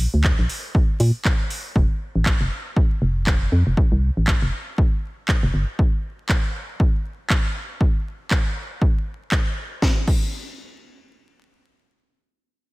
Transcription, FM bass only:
0.14 D2
0.39 A#1
1.00 A#2
1.76 F1
2.15 A1
2.41 F1
3.02 F1
3.52 F2
3.67 F1
3.92 C2
4.17 A1
4.42 F1
5.43 F1
5.54 G1

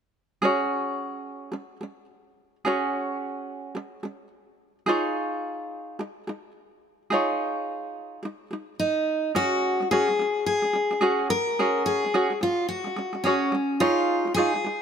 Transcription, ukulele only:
0.42 C#4 F#4 G#4 C#5
1.52 C#4 G#4
1.81 C#4 G#4
2.65 C#4 F#4 G#4 C#5
3.75 C#4 G#4
4.03 C#4 G#4
4.86 D#4 F4 G#4 C#5
5.99 D#4 G#4
6.27 D#4 G#4
7.10 D#4 F4 G#4 C#5
8.23 D#4 G#4
8.51 D#4 G#4
9.35 C#4 F#4 G#4 C#5
9.80 C#4 G#4
9.91 C#4 F#4 G#4 C#5
10.08 C#4 G#4
10.19 C#4 G#4
10.62 C#4 G#4
10.73 C#4 G#4
10.91 C#4 G#4
11.01 C#4 F#4 G#4 C#5
11.30 C#4 G#4
11.59 C#4 F#4 G#4 C#5
12.04 C#4 G#4
12.14 C#4 F#4 G#4 C#5
12.30 C#4 G#4
12.41 C#4 G#4
12.84 C#4 G#4
12.96 C#4 G#4
13.13 C#4 G#4
13.25 C#4 F#4 G#4 C#5
13.52 C#4 G#4
13.80 D#4 F4 G#4 C#5
14.25 D#4 G#4
14.37 D#4 F4 G#4 C#5
14.64 D#4 G#4

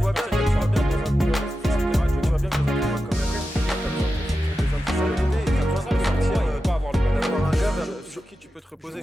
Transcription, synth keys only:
0.32 G#3 C#4 G#4
0.76 G#3 C#4 F4
1.20 G#3 C#4 F4
1.64 G#3 C#4 F4
2.67 G#3 C#4 F4
3.11 F#3 A#3 D#4 A#4
3.55 F#3 A#3 D#4 A#4
4.88 F#3 A#3 D#4 F#4
5.47 F#3 A#3 C#4 A#4
5.91 F#3 A#3 C#4 A#4
6.94 F#3 A#3 C#4 A#4
7.53 F#3 A#3 D#4 A#4

